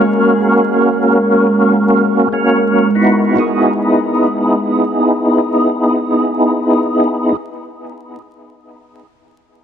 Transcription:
0.00 3.39 G#3 medium
0.00 2.27 A#3 medium
0.00 2.28 C#4 medium
0.00 2.28 F#4 medium
0.00 3.39 G#4 medium
0.00 2.29 A#4 medium
0.00 3.39 A#4 medium
2.32 2.90 A#3 medium
2.32 2.90 C#4 medium
2.32 2.90 F#4 medium
2.32 2.90 A#4 medium
2.95 3.34 B3 medium
2.95 3.36 D#4 medium
2.95 3.37 E4 medium
2.95 3.80 F#4 medium
3.36 7.33 B3 medium
3.36 7.34 D#4 medium
3.36 7.35 E4 medium
3.36 7.37 G#4 medium

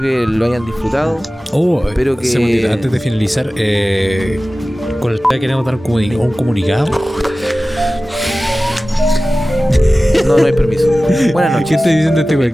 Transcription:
0.15 1.93 F2 soft
0.43 0.84 A3 soft
0.68 1.10 A4 soft
0.94 1.35 D4 soft
1.20 1.61 D5 soft
1.46 1.87 A4 soft
1.71 1.97 D4 soft
1.95 3.72 F2 soft
2.22 2.64 A3 soft
2.47 2.89 A4 soft
2.73 3.15 D4 soft
2.98 3.40 D5 soft
3.24 3.66 A4 soft
3.49 3.76 D4 soft
3.75 5.53 F2 medium
4.00 4.43 A3 soft
4.26 4.68 A4 soft
4.52 4.94 D4 medium
4.79 5.21 D5 medium
5.06 5.48 A4 medium
5.32 5.74 D4 medium
5.58 7.39 F2 medium
5.85 6.27 A3 medium
6.11 6.53 A4 medium
6.37 6.79 D4 medium
6.62 6.88 A4 medium
6.62 7.06 D5 medium
6.88 7.15 G4 medium
6.88 7.14 A4 soft
7.15 7.42 D4 soft
7.15 7.42 A4 medium
7.42 8.44 F2 soft
7.42 7.76 C5 medium
7.68 8.11 A3 soft
7.77 8.11 F5 medium
7.95 8.37 A4 soft
8.12 8.46 D5 medium
8.21 8.47 A3 soft
8.47 9.22 A#2 medium
8.47 8.97 C#5 medium
8.73 8.97 G#3 soft
8.99 9.22 G#3 soft
8.99 9.22 C4 soft
8.99 9.23 D#5 medium
9.23 10.23 D3 medium
9.23 9.48 D5 medium
9.49 9.90 G3 soft
9.49 9.74 C5 medium
9.74 10.16 G4 soft
9.74 10.00 A4 medium
10.01 10.27 G3 soft
10.01 10.25 C5 medium
10.27 11.01 C3 medium
10.27 10.51 A#4 medium
10.53 10.77 F3 soft
10.53 10.77 A4 medium
10.77 11.01 F3 soft
10.77 11.01 D4 soft
10.77 11.02 A#4 medium
11.04 12.44 D3 medium
11.04 11.36 D5 medium
11.28 11.70 G3 soft
11.37 11.70 G5 medium
11.54 11.96 G4 soft
11.72 12.05 E5 medium
11.80 12.22 G3 soft
12.07 12.44 F4 soft
12.07 12.44 D5 medium
12.33 12.44 G4 soft

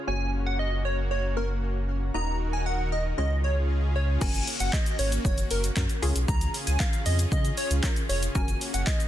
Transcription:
0.00 2.11 C#4 medium
0.07 2.11 F#1 medium
0.07 1.34 A#3 medium
0.07 2.13 A#3 medium
0.07 1.34 C#4 medium
0.07 1.34 F#4 medium
0.07 2.13 F#4 medium
0.07 1.35 C#5 medium
0.07 0.31 G#5 loud
0.46 0.58 F#5 medium
0.59 0.82 D#5 medium
0.85 0.97 C#5 medium
1.11 1.34 C#5 medium
1.37 2.13 A#3 medium
1.37 2.15 C#4 soft
1.37 2.14 F#4 soft
1.37 1.48 A#4 medium
1.37 2.15 C#5 medium
2.14 3.14 D#1 medium
2.14 3.17 D#3 medium
2.14 3.16 A#3 medium
2.14 3.16 D#4 medium
2.14 3.17 D#4 medium
2.14 3.17 F#4 medium
2.14 3.16 F#4 medium
2.14 3.17 A#4 medium
2.14 3.16 D#5 medium
2.14 2.38 A#5 loud
2.53 2.65 G#5 medium
2.66 2.89 F#5 medium
2.92 3.04 D#5 medium
3.18 4.17 C#2 medium
3.18 4.20 C#3 medium
3.18 4.19 G#3 medium
3.18 4.19 C#4 medium
3.18 4.20 C#4 medium
3.18 4.20 F4 medium
3.18 4.20 G#4 medium
3.18 4.20 C#5 medium
3.18 3.41 D#5 medium
3.44 3.55 C#5 medium
3.96 4.07 C#5 medium
4.21 4.41 F#1 loud
4.21 6.01 A#3 medium
4.21 4.69 C#4 medium
4.21 6.01 C#4 medium
4.21 4.70 F#4 medium
4.21 6.01 F#4 medium
4.21 4.70 A#4 medium
4.21 4.45 G#5 loud
4.21 kick loud
4.21 crash loud
4.21 shaker medium
4.34 closed hi-hat medium
4.34 shaker soft
4.47 open hi-hat medium
4.47 shaker medium
4.60 4.70 F#1 loud
4.60 4.72 F#5 medium
4.60 closed hi-hat medium
4.60 shaker medium
4.73 4.96 D#5 medium
4.73 kick loud
4.73 clap loud
4.73 shaker medium
4.86 closed hi-hat medium
4.86 shaker medium
4.99 5.19 G#1 loud
4.99 5.11 C#5 medium
4.99 open hi-hat medium
4.99 shaker medium
5.12 closed hi-hat medium
5.12 shaker medium
5.25 5.45 F#1 loud
5.25 5.48 C#5 medium
5.25 kick loud
5.25 shaker medium
5.38 closed hi-hat medium
5.38 shaker medium
5.51 5.70 F#1 loud
5.51 5.62 A#4 medium
5.51 open hi-hat medium
5.51 shaker medium
5.64 closed hi-hat medium
5.64 shaker medium
5.76 5.86 F#2 loud
5.76 6.01 C#4 medium
5.76 6.01 F#4 medium
5.76 6.01 A#4 loud
5.76 kick loud
5.76 clap loud
5.76 shaker medium
5.89 closed hi-hat medium
5.89 shaker medium
6.02 6.12 C#2 loud
6.02 8.33 C#3 medium
6.02 6.85 C#4 loud
6.02 9.08 C#4 medium
6.02 6.85 F4 medium
6.02 8.33 F4 medium
6.02 8.33 G#4 medium
6.02 6.85 G#4 loud
6.02 open hi-hat medium
6.02 shaker medium
6.15 6.25 B1 medium
6.15 closed hi-hat medium
6.15 shaker medium
6.28 6.48 C#2 loud
6.28 6.51 A#5 loud
6.28 kick loud
6.28 shaker medium
6.41 closed hi-hat medium
6.41 shaker medium
6.54 open hi-hat medium
6.54 shaker medium
6.67 6.77 C#2 medium
6.67 6.79 G#5 medium
6.67 closed hi-hat medium
6.67 shaker medium
6.80 7.03 F5 medium
6.80 kick loud
6.80 clap loud
6.80 shaker medium
6.93 closed hi-hat medium
6.93 shaker medium
7.06 7.26 F2 loud
7.06 7.17 D#5 medium
7.06 open hi-hat medium
7.06 shaker medium
7.19 closed hi-hat medium
7.19 shaker medium
7.32 7.51 C#3 loud
7.32 7.55 D#5 loud
7.32 kick loud
7.32 shaker medium
7.45 closed hi-hat medium
7.45 shaker medium
7.57 7.69 C#5 medium
7.57 open hi-hat medium
7.57 shaker medium
7.71 7.80 C#2 medium
7.71 closed hi-hat medium
7.71 shaker medium
7.83 8.07 C#4 medium
7.83 8.08 F4 medium
7.83 8.08 A#4 loud
7.83 kick loud
7.83 clap loud
7.83 shaker medium
7.96 closed hi-hat medium
7.96 shaker medium
8.09 8.29 F1 loud
8.09 8.21 C#5 medium
8.09 open hi-hat medium
8.09 shaker medium
8.23 closed hi-hat loud
8.23 shaker loud
8.35 8.55 F#1 loud
8.35 9.08 A#3 medium
8.35 8.83 C#4 medium
8.35 8.83 F#4 medium
8.35 9.08 F#4 medium
8.35 8.84 A#4 medium
8.35 8.58 G#5 loud
8.35 kick loud
8.35 shaker medium
8.48 closed hi-hat soft
8.48 shaker soft
8.61 open hi-hat medium
8.61 shaker soft
8.74 8.84 F#1 loud
8.74 8.86 F#5 medium
8.74 closed hi-hat medium
8.74 shaker medium
8.87 9.08 D#5 loud
8.87 kick loud
8.87 clap loud
8.87 shaker medium
9.00 closed hi-hat medium
9.00 shaker medium

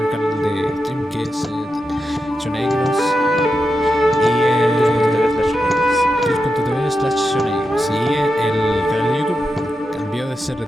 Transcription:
0.00 6.33 D4 medium
0.00 1.46 A4 medium
2.58 3.00 G4 medium
2.99 3.46 B4 medium
3.45 5.55 A4 loud
5.54 6.19 B4 medium
6.18 6.73 A4 medium
6.33 10.66 D4 medium
6.71 7.68 G4 medium
7.66 10.04 A4 medium

